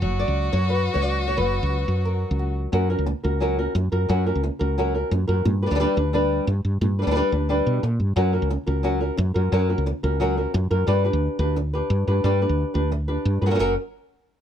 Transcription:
0.01 fretless electric bass F#1, nylon-string guitar F#3, violin F#4
0.19 nylon-string guitar D5
0.28 fretless electric bass C#2
0.53 fretless electric bass F#2, nylon-string guitar C#5
0.70 nylon-string guitar B4
0.94 fretless electric bass C#2, nylon-string guitar C#5
1.02 nylon-string guitar D5
1.28 nylon-string guitar C#5
1.37 fretless electric bass F#1, nylon-string guitar F#3 B4
1.63 fretless electric bass C#2
1.88 fretless electric bass F#2
2.05 nylon-string guitar A#4
2.31 fretless electric bass C#2
2.39 nylon-string guitar F#4
2.72 fretless electric bass F#2, nylon-string guitar F#3 C#4 F#4 A#4
2.90 nylon-string guitar C#4 F#4 A#4
2.99 fretless electric bass C#2
3.06 muted nylon-string guitar stroke
3.24 fretless electric bass C#2, nylon-string guitar C#4 F#4 A#4
3.40 nylon-string guitar F#3 C#4 F#4 A#4
3.59 nylon-string guitar C#4 F#4 A#4
3.75 fretless electric bass F#2, muted nylon-string guitar stroke
3.92 fretless electric bass F#2, nylon-string guitar C#4 F#4 A#4
4.09 fretless electric bass F#2, nylon-string guitar F#3 C#4 F#4 A#4
4.26 nylon-string guitar C#4 F#4 A#4
4.35 fretless electric bass C#2
4.43 muted nylon-string guitar stroke
4.59 fretless electric bass C#2, nylon-string guitar C#4 F#4 A#4
4.78 nylon-string guitar F#3 C#4 F#4 A#4
4.94 nylon-string guitar C#4 F#4 A#4
5.11 fretless electric bass F#2, muted nylon-string guitar stroke
5.28 fretless electric bass F#2, nylon-string guitar C#4 F#4 A#4
5.45 fretless electric bass G2, muted nylon-string guitar stroke
5.62 nylon-string guitar G3 D4 G4 B4
5.67 nylon-string guitar G3 G4 B4
5.71 fretless electric bass D2, nylon-string guitar D4 G4 B4
5.75 nylon-string guitar G3 D4 G4 B4
5.80 nylon-string guitar G3 D4 G4 B4
5.96 fretless electric bass D2, nylon-string guitar D4 G4 B4
6.13 nylon-string guitar G3 D4 G4 B4
6.47 fretless electric bass G2, muted nylon-string guitar stroke
6.65 fretless electric bass G2
6.81 fretless electric bass G2, muted nylon-string guitar stroke
6.99 nylon-string guitar G3 D4 G4 B4
7.03 fretless electric bass D2, nylon-string guitar G3 G4 B4
7.07 nylon-string guitar D4 G4 B4
7.11 nylon-string guitar G3 D4 G4 B4
7.15 nylon-string guitar G3 D4 G4 B4
7.32 fretless electric bass D2, nylon-string guitar D4 G4
7.49 nylon-string guitar G3 D4 G4 B4
7.67 fretless electric bass B2
7.83 fretless electric bass A#2, muted nylon-string guitar stroke
8.00 fretless electric bass G2
8.16 fretless electric bass F#2, nylon-string guitar F#3 C#4 F#4 A#4
8.33 nylon-string guitar C#4 F#4 A#4
8.42 fretless electric bass C#2
8.50 muted nylon-string guitar stroke
8.67 fretless electric bass C#2, nylon-string guitar C#4 F#4 A#4
8.83 nylon-string guitar F#3 C#4 F#4 A#4
9.01 nylon-string guitar C#4 F#4 A#4
9.17 fretless electric bass F#2, muted nylon-string guitar stroke
9.34 fretless electric bass F#2, nylon-string guitar C#4 F#4 A#4
9.52 fretless electric bass F#2, nylon-string guitar F#3 C#4 F#4 A#4
9.69 nylon-string guitar C#4 F#4 A#4
9.78 fretless electric bass C#2
9.86 muted nylon-string guitar stroke
10.03 fretless electric bass C#2, nylon-string guitar C#4 F#4 A#4
10.20 nylon-string guitar F#3 C#4 F#4 A#4
10.37 nylon-string guitar C#4 F#4 A#4
10.54 fretless electric bass F#2, muted nylon-string guitar stroke
10.71 fretless electric bass F#2, nylon-string guitar C#4 F#4 A#4
10.87 fretless electric bass G2, nylon-string guitar G3 D4 G4 B4
11.05 nylon-string guitar D4 G4 B4
11.13 fretless electric bass D2
11.39 fretless electric bass D2, nylon-string guitar D4 G4 B4
11.56 muted nylon-string guitar stroke
11.73 nylon-string guitar D4 G4 B4
11.90 fretless electric bass G2
12.07 fretless electric bass G2, nylon-string guitar D4 G4 B4
12.24 fretless electric bass G2, nylon-string guitar G3 D4 G4 B4
12.42 nylon-string guitar D4 G4 B4
12.49 fretless electric bass D2
12.74 fretless electric bass D2, nylon-string guitar D4 G4 B4
12.92 muted nylon-string guitar stroke
13.08 nylon-string guitar D4 G4 B4
13.25 fretless electric bass G2
13.41 fretless electric bass G2, nylon-string guitar D4 G4 B4
13.46 nylon-string guitar F#3 C#4 F#4 A#4
13.50 nylon-string guitar F#3 C#4 F#4 A#4
13.55 nylon-string guitar F#3 C#4 F#4 A#4
13.59 fretless electric bass F#1, nylon-string guitar F#3 C#4 F#4 A#4

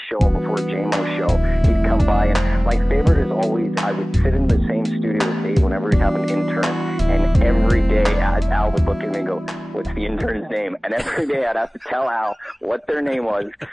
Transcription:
0.19 analog synth bass E1, tine electric piano E3 G3 B3 D4 F#4, tenor saxophone B3, kick, closed hi-hat
0.57 closed hi-hat
0.92 tenor saxophone D4, clap, closed hi-hat
1.28 analog synth bass D1, tenor saxophone E4, closed hi-hat
1.62 analog synth bass E1, tine electric piano F3 G3 A3 C4 E4, kick, closed hi-hat
2.00 tenor saxophone D4, kick, closed hi-hat
2.35 tenor saxophone C4, clap, closed hi-hat
2.71 tenor saxophone B3, closed hi-hat
3.04 analog synth bass E1, tine electric piano E3 G3 B3 D4 F#4, kick, closed hi-hat
3.43 closed hi-hat
3.78 clap, closed hi-hat
4.14 analog synth bass D1, closed hi-hat
4.48 analog synth bass E1, tine electric piano E3 A3 B3 C#4 G4, kick, closed hi-hat
4.85 closed hi-hat
5.21 clap, closed hi-hat
5.57 kick, closed hi-hat
5.91 analog synth bass E1, tine electric piano E3 G3 B3 D4 F#4, tenor saxophone D4, ambient pad E4 D5 B5, kick, closed hi-hat
6.28 closed hi-hat
6.64 tenor saxophone F#4, clap, closed hi-hat
6.99 analog synth bass D1, tenor saxophone E4, closed hi-hat
7.33 analog synth bass E1, tine electric piano F3 G3 A3 C4 E4, ambient pad F3 E5 A5 C6, tenor saxophone C4, kick, closed hi-hat
7.70 kick, closed hi-hat
8.06 tenor saxophone D4, clap, closed hi-hat
8.42 tenor saxophone E4, closed hi-hat
8.76 analog synth bass E1, tine electric piano E3 G3 B3 D4 F#4, ambient pad E4 D5 B5, kick, closed hi-hat
9.14 closed hi-hat
9.49 clap, closed hi-hat
9.85 analog synth bass D1, closed hi-hat
10.19 analog synth bass E1, tine electric piano E3 A3 B3 C#4 G4, ambient pad C#5 A5, kick, closed hi-hat
10.56 closed hi-hat
10.92 clap, closed hi-hat
11.28 kick, closed hi-hat

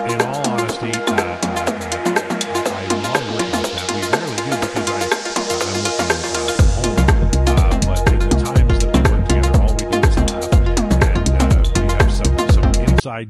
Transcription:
Already playing: fm bass F1, ambient pad F4 A#4 D#5 G#5, synth texture F5, riser
0.09 synth pluck F4, cabasa
0.20 kick, cross-stick, high tom, percussion blips, cabasa
0.34 cabasa
0.44 fm bass C2, closed hi-hat, high tom
0.58 synth pluck F4, cabasa
0.69 fm bass F1, kick, percussion blips, cabasa
0.83 high tom
0.93 synth pluck F4, closed hi-hat
1.07 fm bass C2, synth pluck F4, high tom, cabasa, claves
1.18 kick, cross-stick, percussion blips, cabasa
1.32 fm bass F1
1.43 fm bass C2, closed hi-hat, high tom, percussion blips
1.56 synth pluck F4, cabasa
1.67 kick, high tom, percussion blips, cabasa
1.81 cabasa
1.92 synth pluck F4, closed hi-hat
2.06 synth pluck F4, high tom, percussion blips, cabasa
2.16 kick, cross-stick, percussion blips, cabasa
2.30 fm bass C2, high tom, percussion blips, cabasa
2.41 closed hi-hat, claves
2.55 synth pluck F4, cabasa
2.66 fm bass F1, kick, high tom, percussion blips, cabasa
2.90 synth pluck F4, closed hi-hat, high tom
3.04 fm bass C2, synth pluck F4, cabasa
3.15 kick, cross-stick, percussion blips, cabasa
3.29 fm bass F1, high tom
3.39 fm bass C2, synth pluck F4, closed hi-hat, percussion blips
3.53 synth pluck F4, high tom, cabasa
3.64 kick, percussion blips, cabasa
3.78 cabasa, claves
3.88 fm bass F1, synth pluck F4, closed hi-hat, high tom
4.02 synth pluck F4, cabasa
4.13 kick, cross-stick, high tom, percussion blips, cabasa
4.27 cabasa
4.38 fm bass C2, synth pluck F4, closed hi-hat
4.52 synth pluck F4, high tom, cabasa
4.62 fm bass F1, synth pluck F4, kick, percussion blips, cabasa
4.76 synth pluck F4, kick, high tom, cabasa
4.87 synth pluck F4, closed hi-hat
5.01 fm bass C2, synth pluck F4, cabasa
5.11 synth pluck F4, kick, cross-stick, high tom, percussion blips, cabasa, claves
5.25 fm bass F1, synth pluck F4, closed hi-hat
5.36 fm bass C2, synth pluck F4, closed hi-hat, high tom, percussion blips
5.50 synth pluck F4, closed hi-hat, cabasa
5.61 synth pluck F4, kick, percussion blips, cabasa
5.74 synth pluck F4, high tom, cabasa
5.85 fm bass F2, synth pluck F4, closed hi-hat
5.99 synth pluck F4, high tom, percussion blips, cabasa
6.10 synth pluck F4, kick, cross-stick, percussion blips, cabasa
6.24 synth pluck F4, percussion blips, cabasa
6.34 synth pluck F4, closed hi-hat, high tom
6.48 synth pluck F4, cabasa, claves
6.59 fm bass F1, kick, crash, percussion blips, cabasa
6.84 synth pluck F4, closed hi-hat, high tom
6.97 fm bass C2, synth pluck F4, percussion blips, cabasa
7.08 kick, cross-stick, high tom, percussion blips, cabasa
7.22 fm bass F1
7.33 fm bass C2, closed hi-hat
7.47 synth pluck F4, closed hi-hat, high tom, cabasa
7.57 kick, percussion blips, cabasa, claves
7.71 synth pluck C4, high tom, cabasa
7.82 fm bass F1, closed hi-hat
7.96 cabasa
8.07 synth pluck F4, kick, cross-stick, high tom, percussion blips, cabasa
8.20 synth pluck F4, cabasa
8.31 fm bass C2, closed hi-hat, high tom
8.45 cabasa
8.56 fm bass F1, kick, percussion blips, cabasa
8.70 synth pluck F4, kick, high tom
8.80 closed hi-hat
8.94 fm bass C2, synth pluck C4, high tom, percussion blips, cabasa, claves
9.05 kick, cross-stick, percussion blips, cabasa
9.19 fm bass F1
9.29 fm bass C2, synth pluck F4, closed hi-hat, high tom
9.43 synth pluck F4, closed hi-hat, cabasa
9.54 kick, high tom, percussion blips, cabasa
9.68 cabasa
9.79 closed hi-hat
9.93 synth pluck F4, high tom, cabasa
10.03 kick, cross-stick, percussion blips, cabasa
10.17 fm bass C2, synth pluck C4, high tom, cabasa
10.28 closed hi-hat, claves
10.42 cabasa
10.52 fm bass F1, synth pluck F4, kick, high tom, percussion blips, cabasa
10.66 synth pluck F4
10.77 closed hi-hat, high tom
10.91 fm bass C2, percussion blips, cabasa
11.02 kick, cross-stick, percussion blips, cabasa
11.15 fm bass F1, synth pluck F4, high tom
11.26 fm bass C2, closed hi-hat
11.40 synth pluck C4, closed hi-hat, high tom, cabasa
11.51 kick, percussion blips, cabasa
11.65 cabasa, claves
11.75 fm bass F1, synth pluck F4, closed hi-hat, high tom
11.89 synth pluck F4, cabasa
12.00 kick, cross-stick, high tom, percussion blips, cabasa
12.14 cabasa
12.25 fm bass C2, closed hi-hat
12.38 synth pluck F4, high tom, cabasa
12.49 fm bass F1, kick, percussion blips, cabasa
12.63 synth pluck C4, kick, high tom
12.74 closed hi-hat
12.88 fm bass C2, percussion blips, cabasa

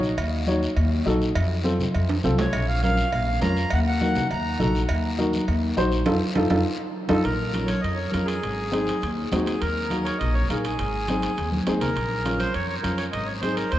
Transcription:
Already playing: upright bass A#1
0.03 short guiro
0.18 upright bass D#2, cowbell, long guiro
0.47 upright piano D#4 F#4 C#5, high conga, short guiro
0.63 short guiro
0.76 upright bass D#2, cowbell, long guiro
1.06 upright bass A#1, upright piano D#4 F#4 A4, high conga, short guiro
1.22 short guiro
1.35 upright bass F2, cowbell, long guiro
1.64 upright piano C4 F4 A4, high conga, short guiro
1.80 high conga, low conga, short guiro
1.94 upright bass F2, cowbell, long guiro
2.09 high timbale
2.23 upright bass C2, upright piano C4 F4 A4, high conga, low conga, short guiro
2.38 accordion C#5, low timbale, short guiro
2.53 upright bass A#1, cowbell, long guiro
2.68 accordion F5
2.83 upright piano C#4 F4 A#4, accordion F5, high conga, short guiro
2.97 short guiro
3.12 upright bass A#1, accordion F5, cowbell, long guiro
3.41 upright bass F2, upright piano C#4 F4 A#4, accordion A#5, high conga, low timbale, short guiro
3.57 short guiro
3.70 upright bass D#2, accordion F#5, cowbell, long guiro
3.87 accordion F#5
4.01 upright piano D#4 F#4 A#4, high conga, short guiro
4.15 high conga, low conga, short guiro
4.30 upright bass D#2, accordion A#5, cowbell, long guiro
4.59 upright bass A#1, upright piano D#4 F#4 A4, accordion A#5, high conga, low conga, short guiro
4.75 short guiro
4.89 upright bass D#2, cowbell, long guiro
5.18 upright piano D#4 F#4 A#4, high conga, short guiro
5.33 high conga, short guiro
5.48 upright bass D#2, cowbell, long guiro
5.77 upright bass A#1, upright piano D#4 F#4 C5, high conga, short guiro
5.92 short guiro
6.06 upright bass F2, upright piano D#4 F4 A4, high conga, high timbale, long guiro
6.35 upright bass F2, upright piano D#4 F4 A4, high conga, high timbale, long guiro
6.50 upright bass F2, upright piano D#4 F4 A4, high conga, high timbale, long guiro
7.09 upright bass F2, upright piano D#4 F4 A4, accordion A4, high conga, high timbale, long guiro
7.23 upright bass A#1, accordion A#4, high timbale, long guiro
7.53 upright piano C#4 F4 A#4, high conga, high timbale, short guiro
7.66 accordion C#5, high conga, high timbale, short guiro
7.81 upright bass F2, accordion D#5, high timbale, long guiro
7.95 accordion C#5
8.09 upright piano C#4, accordion A#4, high conga
8.13 upright bass F2, upright piano F4 A#4, high timbale, short guiro
8.25 accordion G#4, high timbale, short guiro
8.43 upright bass G#1, high timbale, long guiro
8.72 upright piano C4 D#4 G#4, high conga, high timbale, short guiro
8.87 high conga, high timbale, short guiro
9.02 upright bass D#2, high timbale, long guiro
9.32 upright bass D#2, upright piano C4 D#4 F#4, high conga, high timbale, low timbale, short guiro
9.46 accordion G#4, high timbale, short guiro
9.61 upright bass D#2, accordion A#4, high timbale, long guiro
9.90 upright piano A#3 D#4 F#4, high conga, high timbale, short guiro
10.04 accordion C#5, high timbale, short guiro
10.19 upright bass A#1, accordion D#5, high timbale, long guiro
10.34 accordion C#5
10.49 upright bass A#1, upright piano A#3 D#4 G#4, accordion A#4, high conga, high timbale, short guiro
10.65 accordion G#4, high timbale, short guiro
10.79 upright bass G#1, high timbale, long guiro
11.08 upright piano C4 D#4 G#4, high conga, high timbale, short guiro
11.22 high timbale, short guiro
11.37 upright bass D#2, high timbale, long guiro
11.52 high conga
11.66 upright bass D#2, upright piano C4 D#4 G#4, high timbale, low timbale, short guiro
11.81 accordion A#4, low conga, high timbale, short guiro
11.96 upright bass A#1, high timbale, long guiro
12.25 upright piano C#4 F4 A#4, high conga, high timbale, short guiro
12.39 accordion C5, high conga, high timbale, short guiro
12.54 upright bass F2, accordion C#5, high timbale, long guiro
12.68 accordion C#5
12.82 upright bass F2, upright piano C#4 F4 A#4, accordion A#4, high conga, high timbale, short guiro
12.98 accordion C#5, high timbale, short guiro
13.12 upright bass G#1, accordion D#5, high timbale, long guiro
13.26 accordion C#5
13.41 upright piano C4 D#4 G#4, accordion C5, high conga, high timbale, short guiro
13.56 accordion A#4, high timbale, short guiro
13.71 upright bass D#2, accordion C5, high timbale, long guiro

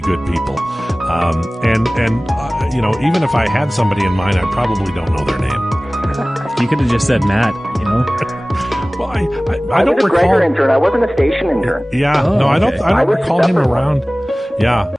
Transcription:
Already playing: 808-style bass C#2, synth keys C#3 G#3, analog synth pad C#4 G#4 B4 E5
0.04 upright piano C#6, closed hi-hat
0.14 synth keys C#4
0.36 upright piano B5, closed hi-hat
0.57 synth keys B2, analog synth pad B3 F#4 C#5 D#5, upright piano C#6, closed hi-hat
0.79 synth keys F#3, upright piano C#6
0.89 808-style bass B1, kick, closed hi-hat
1.00 synth keys B2, upright piano D#6
1.11 808-style bass F#2
1.21 synth keys B2, upright piano C#6, cross-stick
1.32 closed hi-hat
1.43 synth keys B2, closed hi-hat
1.64 808-style bass B1, synth keys F#3, kick
1.75 closed hi-hat
1.85 synth keys C#4, upright piano B5, snare
1.97 808-style bass B1, kick
2.07 cross-stick, closed hi-hat
2.28 808-style bass G#1, synth keys G#2, analog synth pad G#3 G#4 B4 F#5, upright piano G#5, kick, closed hi-hat
2.50 synth keys G#3, upright piano A#5, closed hi-hat
2.61 808-style bass G#1, kick
2.71 synth keys G#2, closed hi-hat
2.82 808-style bass D#3, upright piano B5
2.93 808-style bass G#1, synth keys G#2, cross-stick, closed hi-hat
3.04 upright piano G#5
3.14 synth keys G#2, snare, closed hi-hat
3.25 upright piano A#5
3.36 808-style bass G#2, synth keys G#3, kick
3.46 upright piano B5, closed hi-hat
3.57 synth keys D#4
3.79 upright piano A#5, closed hi-hat
4.00 808-style bass B1, synth keys G#2, upright piano B5, closed hi-hat
4.22 synth keys G#3, upright piano B5
4.32 808-style bass G#1, kick, closed hi-hat
4.43 synth keys G#2, upright piano C#6
4.64 synth keys G#2, upright piano B5, cross-stick
4.75 closed hi-hat
4.86 synth keys G#2, closed hi-hat
5.07 808-style bass G#1, synth keys G#3, kick
5.18 closed hi-hat
5.29 synth keys D#4, upright piano C#6, snare
5.39 808-style bass G#2, kick
5.50 upright piano D#6, closed hi-hat
5.71 808-style bass C#2, synth keys C#3, analog synth pad C#4 G#4 E5, upright piano C#6, kick, closed hi-hat
5.93 synth keys G#3, upright piano D#6, closed hi-hat
6.04 808-style bass C#3, kick
6.14 synth keys C#3, closed hi-hat
6.25 upright piano E6
6.36 synth keys C#3, cross-stick, closed hi-hat
6.47 upright piano A#5
6.57 synth keys C#3, snare, closed hi-hat
6.68 upright piano B5
6.78 808-style bass C#2, synth keys G#3, kick
6.89 upright piano C#6, closed hi-hat
7.00 synth keys C#4
7.22 upright piano B5, closed hi-hat
7.43 synth keys B2, analog synth pad B3 F#4 C#5 D#5, upright piano C#6, closed hi-hat
7.64 synth keys F#3, upright piano C#6
7.75 808-style bass B1, kick, closed hi-hat
7.85 synth keys B2, upright piano D#6
7.97 808-style bass F#2
8.07 synth keys B2, upright piano C#6, cross-stick
8.18 closed hi-hat
8.28 synth keys B2, closed hi-hat
8.50 808-style bass B1, synth keys F#3, kick
8.61 closed hi-hat
8.71 synth keys C#4, upright piano B5, snare
8.82 808-style bass B1, kick
8.93 cross-stick, closed hi-hat
9.14 808-style bass G#1, upright piano G#4, kick
9.36 upright piano A#4
9.47 808-style bass G#1, kick
9.68 808-style bass D#3, upright piano B4
9.79 808-style bass G#1
9.89 upright piano G#4
10.00 snare
10.11 upright piano A#4
10.22 808-style bass G#2, kick
10.32 upright piano B4
10.64 upright piano A#4
10.86 808-style bass B1, upright piano B4
11.07 upright piano B4
11.18 808-style bass G#1, kick
11.29 upright piano C#5
11.50 upright piano B4
12.14 upright piano C#5, snare
12.25 808-style bass G#2, kick
12.36 upright piano D#5
12.57 808-style bass C#2, upright piano C#5, kick
12.79 upright piano D#5
12.89 808-style bass C#3, kick
13.11 upright piano E5
13.32 upright piano A#4
13.43 snare
13.54 upright piano B4
13.64 808-style bass C#2, kick
13.75 upright piano C#5
14.07 upright piano B4
14.29 upright piano C#5
14.50 upright piano C#5
14.61 808-style bass B1, kick
14.72 upright piano D#5
14.82 808-style bass F#2
14.93 upright piano C#5

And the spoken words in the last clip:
good people, um, and and uh, you know, even if I had somebody in mind, I probably don't know their name. You could have just said Matt. You know. Well, I I, I, I don't a recall. Gregor intern. I wasn't a station intern. Yeah, Oh, no, I don't. okay. I don't I was recall him separate one. around. Yeah,